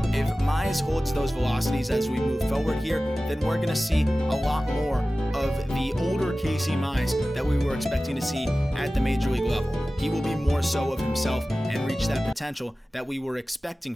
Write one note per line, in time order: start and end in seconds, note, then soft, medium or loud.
0.00 0.28 A1 medium
0.00 0.13 G4 soft
0.00 0.26 E5 medium
0.05 0.13 A3 soft
0.05 0.13 C#4 soft
0.13 0.24 C#3 medium
0.13 0.24 E3 medium
0.13 0.24 A3 medium
0.13 0.24 C#4 medium
0.13 0.24 G4 medium
0.26 0.29 F5 medium
0.26 0.39 F#5 medium
0.38 0.60 G1 medium
0.38 0.57 C#3 medium
0.38 0.57 E3 medium
0.38 0.57 A3 medium
0.38 0.58 C#4 medium
0.38 0.58 G4 medium
0.38 1.11 G5 medium
0.64 0.86 F#1 medium
0.64 0.74 C#3 medium
0.64 0.75 E3 medium
0.64 0.75 A3 medium
0.64 0.75 C#4 medium
0.64 0.75 G4 medium
0.64 0.81 B4 medium
0.80 0.91 A4 medium
0.89 1.30 E1 medium
0.89 1.03 E3 soft
0.89 1.04 B3 medium
0.89 1.04 D4 medium
0.89 1.30 G4 medium
0.89 1.03 G4 medium
1.05 1.13 B3 soft
1.05 1.14 D4 soft
1.05 1.14 G4 soft
1.15 1.25 E3 medium
1.15 1.25 B3 medium
1.15 1.25 D4 medium
1.15 1.25 G4 medium
1.29 1.60 E4 medium
1.39 1.80 A1 medium
1.39 1.58 C#3 medium
1.39 1.58 E3 medium
1.39 1.58 A3 soft
1.39 1.59 C#4 medium
1.39 1.58 G4 medium
1.65 1.75 C#3 medium
1.65 1.75 E3 medium
1.65 1.75 A3 medium
1.65 1.75 C#4 medium
1.65 1.75 G4 medium
1.65 1.92 B4 medium
1.89 2.30 D2 medium
1.89 2.03 D3 medium
1.89 2.03 A3 medium
1.89 2.04 C4 medium
1.89 2.04 F#4 medium
1.89 2.03 A4 soft
1.89 2.17 A4 medium
2.04 2.15 C4 soft
2.04 2.16 F#4 soft
2.04 2.15 A4 soft
2.16 2.26 D3 medium
2.16 2.26 A3 medium
2.16 2.26 C4 medium
2.16 2.26 F#4 medium
2.16 2.26 A4 medium
2.16 2.40 C5 medium
2.40 2.81 A1 medium
2.40 2.59 D3 soft
2.40 2.59 A3 medium
2.40 2.59 C4 medium
2.40 2.60 F#4 medium
2.40 2.59 A4 medium
2.40 2.46 E5 medium
2.55 2.89 D5 medium
2.67 2.76 D3 medium
2.67 2.76 A3 medium
2.67 2.77 C4 medium
2.67 2.77 F#4 medium
2.67 2.77 A4 medium
2.90 3.31 D2 medium
2.90 3.05 D3 soft
2.90 3.05 A3 medium
2.90 3.05 C4 soft
2.90 3.05 F#4 soft
2.90 3.05 A4 medium
2.90 3.14 C5 medium
3.06 3.16 C4 soft
3.06 3.16 F#4 soft
3.06 3.16 A4 soft
3.16 3.27 D3 medium
3.16 3.27 A3 medium
3.16 3.27 C4 medium
3.16 3.27 F#4 medium
3.16 3.27 A4 medium
3.16 3.40 D5 medium
3.41 3.82 A1 medium
3.41 3.60 D3 soft
3.41 3.60 A3 medium
3.41 3.60 C4 medium
3.41 3.60 F#4 medium
3.41 3.60 A4 medium
3.41 3.67 C5 medium
3.67 3.77 D3 medium
3.67 3.77 A3 medium
3.67 3.77 C4 medium
3.67 3.77 F#4 medium
3.67 3.77 A4 medium
3.67 3.93 E5 medium
3.91 4.32 D2 medium
3.91 4.06 D3 soft
3.91 4.06 A3 soft
3.91 4.06 C4 medium
3.91 4.06 F#4 medium
3.91 4.06 A4 medium
3.91 3.97 D5 medium
4.07 4.18 C4 soft
4.07 4.18 F#4 soft
4.07 4.17 A4 soft
4.07 4.31 C5 medium
4.18 4.28 D3 medium
4.18 4.28 A3 medium
4.18 4.28 C4 medium
4.18 4.28 F#4 medium
4.18 4.28 A4 medium
4.32 4.43 E5 medium
4.41 4.82 A1 medium
4.41 4.61 D3 medium
4.41 4.62 A3 medium
4.41 4.62 C4 medium
4.41 4.62 F#4 medium
4.41 4.62 A4 medium
4.41 5.14 F#5 medium
4.67 4.78 D3 medium
4.67 4.78 A3 medium
4.67 4.78 C4 medium
4.67 4.78 F#4 medium
4.67 4.78 A4 medium
4.67 4.93 B4 medium
4.91 5.32 A1 medium
4.91 5.06 C#3 soft
4.91 5.07 E3 soft
4.91 5.07 A3 soft
4.91 5.07 C#4 medium
4.91 5.06 G4 medium
4.91 5.07 A4 medium
5.05 5.32 G4 medium
5.05 5.17 G4 soft
5.09 5.17 A3 soft
5.09 5.17 C#4 soft
5.18 5.28 C#3 medium
5.18 5.28 E3 medium
5.18 5.28 A3 medium
5.18 5.28 C#4 medium
5.18 5.28 G4 medium
5.30 5.42 B4 medium
5.42 5.83 E1 medium
5.42 5.61 C#3 medium
5.42 5.62 E3 medium
5.42 5.62 A3 medium
5.42 5.62 C#4 medium
5.42 5.62 G4 medium
5.42 5.61 C#5 medium
5.69 5.79 C#3 medium
5.69 5.79 E3 medium
5.69 5.79 A3 medium
5.69 5.79 C#4 medium
5.69 5.79 G4 medium
5.69 5.95 B4 medium
5.92 6.33 B1 medium
5.92 6.07 B2 soft
5.92 6.08 F#3 soft
5.92 6.07 A3 soft
5.92 6.07 D4 soft
5.92 6.06 F#4 medium
5.97 6.21 A4 medium
6.07 6.18 A3 soft
6.07 6.18 D4 soft
6.07 6.18 F#4 soft
6.19 6.29 B2 medium
6.19 6.29 F#3 medium
6.19 6.29 A3 medium
6.19 6.29 D4 medium
6.19 6.29 F#4 medium
6.19 6.46 C#5 medium
6.43 6.84 F#2 medium
6.43 6.62 B2 medium
6.43 6.62 F#3 soft
6.43 6.62 A3 medium
6.43 6.62 D4 medium
6.43 6.62 F#4 medium
6.43 6.60 D5 medium
6.60 6.84 C#5 medium
6.68 6.79 B2 medium
6.68 6.79 F#3 medium
6.68 6.79 A3 medium
6.68 6.79 D4 medium
6.68 6.79 F#4 medium
6.93 7.14 B1 medium
6.93 7.07 B2 soft
6.93 7.07 F#3 medium
6.93 7.07 A3 soft
6.93 7.06 D4 soft
6.93 7.05 F#4 medium
6.97 7.11 B4 medium
7.06 7.17 A3 soft
7.06 7.18 D4 soft
7.06 7.18 F#4 soft
7.11 7.22 A4 medium
7.18 7.40 B1 medium
7.18 7.29 B2 medium
7.18 7.29 F#3 medium
7.18 7.29 A3 medium
7.18 7.29 D4 medium
7.18 7.30 F#4 medium
7.18 7.35 B4 medium
7.36 7.61 B4 medium
7.44 7.66 C#2 medium
7.44 7.62 B2 medium
7.44 7.63 F#3 medium
7.44 7.63 A3 medium
7.44 7.63 D4 medium
7.44 7.63 F#4 medium
7.61 7.85 D5 medium
7.70 7.91 D2 medium
7.70 7.80 B2 medium
7.70 7.80 F#3 medium
7.70 7.80 A3 medium
7.70 7.80 D4 medium
7.70 7.80 F#4 medium
7.85 8.08 E5 medium
7.94 8.35 E2 medium
7.94 8.09 E3 soft
7.94 8.09 B3 medium
7.94 8.09 D4 medium
7.94 8.08 G#4 medium
8.09 8.19 B3 soft
8.09 8.20 D4 soft
8.09 8.20 G#4 soft
8.21 8.31 E3 medium
8.21 8.31 B3 medium
8.21 8.31 D4 medium
8.21 8.31 G#4 medium
8.21 8.36 F#5 medium
8.36 8.46 E5 medium
8.44 8.66 C#2 medium
8.44 8.64 E3 medium
8.44 8.64 B3 soft
8.44 8.64 D4 medium
8.44 8.64 G#4 medium
8.44 8.70 D5 medium
8.70 8.92 B1 medium
8.70 8.81 E3 medium
8.70 8.81 B3 medium
8.70 8.82 D4 medium
8.70 8.82 G#4 medium
8.78 8.86 F#4 medium
8.86 9.37 G4 medium
8.94 9.36 A1 medium
8.94 9.09 C#3 soft
8.94 9.10 E3 soft
8.94 9.10 A3 soft
8.94 9.10 C#4 medium
8.94 9.08 G4 medium
9.10 9.21 A3 soft
9.10 9.21 C#4 soft
9.10 9.21 G4 soft
9.22 9.32 C#3 medium
9.22 9.32 E3 medium
9.22 9.32 A3 medium
9.22 9.32 C#4 medium
9.22 9.32 G4 medium
9.37 9.49 A4 medium
9.47 9.87 E1 medium
9.47 9.65 E3 soft
9.47 9.65 B3 medium
9.47 9.65 D4 medium
9.47 9.65 G#4 medium
9.47 9.87 G#4 medium
9.73 9.83 E3 medium
9.73 9.83 B3 medium
9.73 9.83 D4 medium
9.73 9.83 G#4 medium
9.73 9.86 B4 medium
9.87 9.99 B4 medium
9.97 10.38 A1 medium
9.97 10.11 C#3 soft
9.97 10.11 E3 soft
9.97 10.11 A3 medium
9.97 10.11 C#4 medium
9.97 10.10 G4 medium
9.97 10.24 A4 medium
10.11 10.22 A3 soft
10.11 10.23 C#4 soft
10.11 10.22 G4 soft
10.23 10.33 C#3 medium
10.23 10.33 E3 medium
10.23 10.33 A3 medium
10.23 10.33 C#4 medium
10.23 10.33 G4 medium
10.23 10.49 C#5 medium
10.46 10.87 E2 medium
10.46 10.65 C#3 medium
10.46 10.66 E3 medium
10.46 10.66 A3 medium
10.46 10.66 C#4 medium
10.46 10.66 G4 medium
10.46 10.55 D5 medium
10.64 10.99 C#5 medium
10.73 10.83 C#3 medium
10.73 10.83 E3 medium
10.73 10.83 A3 medium
10.73 10.83 C#4 medium
10.73 10.84 G4 medium
10.97 11.38 D2 medium
10.97 11.11 D3 medium
10.97 11.11 A3 medium
10.97 11.12 C4 medium
10.97 11.12 F#4 medium
10.97 11.10 A4 medium
10.97 11.22 C5 medium
11.12 11.24 C4 soft
11.12 11.23 F#4 soft
11.12 11.23 A4 medium
11.24 11.34 D3 medium
11.24 11.34 A3 medium
11.24 11.34 C4 medium
11.24 11.34 F#4 medium
11.24 11.34 A4 medium
11.24 11.49 D5 medium
11.47 11.88 A1 medium
11.47 11.67 D3 medium
11.47 11.68 A3 medium
11.47 11.68 C4 medium
11.47 11.68 F#4 medium
11.47 11.68 A4 medium
11.47 11.64 E5 medium
11.65 11.69 E5 medium
11.74 11.84 D3 medium
11.74 11.84 A3 medium
11.74 11.85 C4 medium
11.74 11.85 F#4 medium
11.74 11.85 A4 medium
11.74 11.88 D5 medium
11.89 12.12 C#5 medium
11.99 12.33 A1 medium
11.99 12.13 C#3 medium
11.99 12.13 E3 medium
11.99 12.13 A3 medium
11.99 12.14 C#4 medium
11.99 12.12 G4 medium
12.14 12.24 A3 soft
12.14 12.24 C#4 soft
12.14 12.24 G4 medium
12.14 12.33 E5 medium
12.24 12.33 C#3 medium
12.24 12.33 E3 medium
12.24 12.33 A3 medium
12.24 12.33 C#4 medium
12.24 12.33 G4 medium